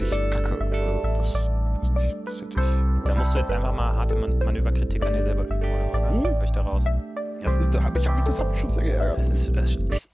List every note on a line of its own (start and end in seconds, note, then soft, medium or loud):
0.00 0.10 G3 medium
0.00 0.13 C4 medium
0.00 0.28 E4 medium
0.00 0.13 F#4 medium
0.00 0.14 G4 medium
0.00 0.13 A4 medium
0.00 0.14 B4 medium
0.00 0.13 C5 medium
0.10 0.53 G1 loud
0.10 0.54 G3 medium
0.10 0.55 A3 medium
0.10 0.55 D4 medium
0.10 0.56 A4 medium
0.10 0.38 D5 loud
0.60 0.98 G1 loud
0.60 0.71 E5 medium
0.71 1.57 G3 medium
0.71 1.57 A3 medium
0.71 1.58 D4 medium
0.71 1.58 A4 medium
1.03 1.30 A1 loud
1.03 1.19 E5 medium
1.34 1.76 A1 loud
1.34 1.80 D5 loud
1.82 2.09 B1 loud
1.96 2.11 D5 medium
2.27 2.41 B4 medium
2.55 2.98 C2 loud
2.55 2.99 G3 medium
2.55 3.00 C4 medium
2.55 3.00 E4 medium
2.55 3.00 A4 medium
2.55 2.83 C5 loud
3.05 3.42 C2 loud
3.05 3.16 D5 medium
3.16 4.02 G3 medium
3.16 4.02 C4 medium
3.16 4.03 E4 medium
3.16 4.03 A4 medium
3.37 3.47 C5 medium
3.48 3.75 G1 medium
3.48 3.64 B4 medium
3.79 4.21 A1 loud
4.10 4.25 A4 medium
4.27 4.54 B1 medium
4.41 4.86 C5 medium
4.58 4.84 B1 medium
4.88 5.00 F#1 medium
5.00 5.43 G1 loud
5.00 5.44 A3 medium
5.00 5.45 D4 medium
5.00 5.45 G4 medium
5.00 5.28 D5 loud
5.50 5.87 G1 medium
5.50 5.61 E5 medium
5.61 6.47 A3 medium
5.61 6.47 D4 medium
5.61 6.48 G4 medium
5.93 6.20 A1 medium
5.93 6.09 D5 medium
6.24 6.66 A1 loud
6.24 6.70 D5 loud
6.72 6.99 B1 loud
6.86 7.01 E5 medium
7.17 7.31 D5 medium
7.45 7.88 C2 loud
7.45 7.89 E3 medium
7.45 7.89 G3 medium
7.45 7.90 A3 medium
7.45 7.90 C4 medium
7.45 7.90 G4 medium
7.45 7.73 C5 loud
7.94 8.32 C2 loud
7.94 8.06 B4 medium
8.06 8.92 E3 medium
8.06 8.92 G3 medium
8.06 8.92 A3 medium
8.06 8.93 C4 medium
8.06 8.93 G4 medium
8.26 8.37 A4 medium
8.38 8.65 G1 medium
8.38 8.54 C5 medium
8.69 9.11 A1 loud
9.00 9.15 E5 medium
9.17 9.44 B1 medium
9.48 9.74 B1 medium
9.78 9.89 F#1 loud
9.90 9.99 G1 loud
9.90 9.99 A3 medium
9.90 9.99 D4 medium
9.90 9.99 G4 medium
9.90 9.99 D5 loud